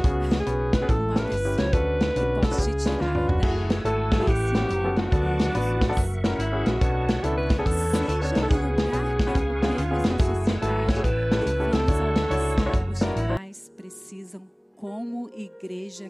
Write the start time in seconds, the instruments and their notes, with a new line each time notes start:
Already playing: alto saxophone F#4
0.04 fingered electric bass C#2, grand piano C#3 B3 C#4 F#4 G#4, kick, closed hi-hat
0.31 snare, closed hi-hat
0.40 alto saxophone G#4
0.46 fingered electric bass B1, grand piano B3 C#4 F#4 B4, closed hi-hat
0.73 alto saxophone B4, kick, snare, closed hi-hat
0.81 grand piano B3 C#4 F#4 G#4
0.89 fingered electric bass A1, grand piano A2, alto saxophone A4, kick, closed hi-hat
1.16 grand piano C#4 E4 G4 A4, alto saxophone A#4, snare, closed hi-hat
1.25 alto saxophone B4
1.31 fingered electric bass G1, closed hi-hat
1.45 grand piano C#4 E4 G4 B4
1.58 fingered electric bass C#2, alto saxophone C#5, snare, closed hi-hat
1.73 fingered electric bass D2, grand piano D3 C#4 D4 F#4 A4, alto saxophone B4, kick, closed hi-hat
2.00 snare, closed hi-hat
2.16 fingered electric bass B1, grand piano C#4 D4 F#4 B4, closed hi-hat
2.42 alto saxophone A4, kick, snare, closed hi-hat
2.51 grand piano C#4 D4 F#4 B4
2.58 fingered electric bass C#2, grand piano C#3, alto saxophone G#4, kick, closed hi-hat
2.85 grand piano C#4 D4 F4 B4, snare, closed hi-hat
3.00 fingered electric bass D2, alto saxophone F4, snare
3.15 grand piano C#4 D4 F4 B4, mid tom
3.28 fingered electric bass F1, alto saxophone F#4, floor tom
3.43 fingered electric bass F#1, tonewheel organ A3 F#5 G#5 E6, grand piano A3 E4 F#4 G#4, kick, crash
3.70 snare, closed hi-hat
3.85 fingered electric bass G#1, grand piano A3 E4 F#4 A4, alto saxophone A4, closed hi-hat
4.12 alto saxophone A4, kick, snare, closed hi-hat
4.20 grand piano A3 E4 F#4 G#4
4.28 fingered electric bass A1, grand piano A2, alto saxophone G4, tonewheel organ B4 G5 C#6, kick, closed hi-hat
4.55 grand piano B3 C#4 F#4 G4, snare, closed hi-hat
4.70 fingered electric bass F#1, closed hi-hat
4.84 grand piano B3 C#4 F#4 A4
4.96 alto saxophone F#4, snare, closed hi-hat
5.11 fingered electric bass D2, grand piano D3 B3 D4 F#4 A4, tonewheel organ B4 A5 D6, kick, closed hi-hat
5.39 snare, closed hi-hat
5.55 fingered electric bass A1, grand piano B3 D4 F#4 B4, closed hi-hat
5.81 kick, snare, closed hi-hat
5.89 grand piano B3 D4 F#4 A4
5.96 fingered electric bass F#1, tonewheel organ A#4 E5 C#6, kick, closed hi-hat
6.24 grand piano C#4 E4 F#4 A#4, snare, closed hi-hat
6.38 fingered electric bass G#1, alto saxophone E4, closed hi-hat
6.52 grand piano C#4 E4 F#4 G#4
6.66 fingered electric bass A#1, alto saxophone F#4, snare, closed hi-hat
6.81 fingered electric bass B1, grand piano B2 B3 C#4 D4 A4, tonewheel organ B4 C#5 A5, kick, closed hi-hat
7.08 snare, closed hi-hat
7.23 fingered electric bass C#2, grand piano B3 C#4 D4 E4, alto saxophone A4, closed hi-hat
7.38 alto saxophone B4
7.50 kick, snare, closed hi-hat
7.58 grand piano B3 C#4 D4 A4, alto saxophone G#4
7.66 fingered electric bass E2, alto saxophone A4, kick, closed hi-hat
7.93 grand piano B3 C#4 D4 B4, snare, closed hi-hat
8.08 fingered electric bass D2, alto saxophone A4, closed hi-hat
8.22 grand piano B3 C#4 D4 A4, alto saxophone C#5
8.35 fingered electric bass C2, snare, closed hi-hat
8.43 alto saxophone A4
8.49 fingered electric bass C#2, grand piano C#3 B3 C#4 F#4 G#4, alto saxophone G#4, tonewheel organ F#5 G#5, kick, closed hi-hat
8.77 snare, closed hi-hat
8.93 fingered electric bass B1, grand piano B3 C#4 F#4 G#4, closed hi-hat
9.19 kick, snare, closed hi-hat
9.27 grand piano B3 C#4 F#4 B4
9.35 fingered electric bass C#2, grand piano C#3, tonewheel organ F5, kick, closed hi-hat
9.62 grand piano B3 C#4 F4 G#4, snare, closed hi-hat
9.78 fingered electric bass D2, alto saxophone F4, closed hi-hat
9.90 grand piano B3 C#4 F4 G#4
10.03 fingered electric bass F1, alto saxophone F#4, snare, closed hi-hat
10.19 fingered electric bass F#1, grand piano A3 E4 F#4 G#4, tonewheel organ A3 F#5 E6, kick, closed hi-hat
10.46 snare, closed hi-hat
10.62 fingered electric bass G#1, grand piano A3 E4 F#4 B4, alto saxophone A4, closed hi-hat
10.88 alto saxophone C#5, kick, snare, closed hi-hat
10.96 grand piano A3 E4 F#4 G#4
11.04 fingered electric bass A1, grand piano A2, alto saxophone B4, tonewheel organ C#5 G5 A5 E6, kick, closed hi-hat
11.31 grand piano C#4 E4 G4 A4, snare, closed hi-hat
11.46 fingered electric bass C#2, closed hi-hat
11.60 grand piano C#4 E4 G4 A4
11.73 fingered electric bass C#2, alto saxophone A4, snare, closed hi-hat
11.88 fingered electric bass D2, grand piano D3 D4 E4 F#4 C#5, tonewheel organ C#5 F#5 C#6, kick, closed hi-hat
12.16 snare, closed hi-hat
12.30 fingered electric bass C#2, grand piano D4 E4 F#4 C#5, closed hi-hat
12.58 kick, snare, closed hi-hat
12.66 grand piano D4 E4 F#4 C#5
12.73 fingered electric bass F#1, tonewheel organ A#5, kick, closed hi-hat
13.01 grand piano D4 E4 F#4 A#4, snare, closed hi-hat
13.16 fingered electric bass A1, alto saxophone E4, closed hi-hat
13.29 grand piano D4 E4 F#4 C5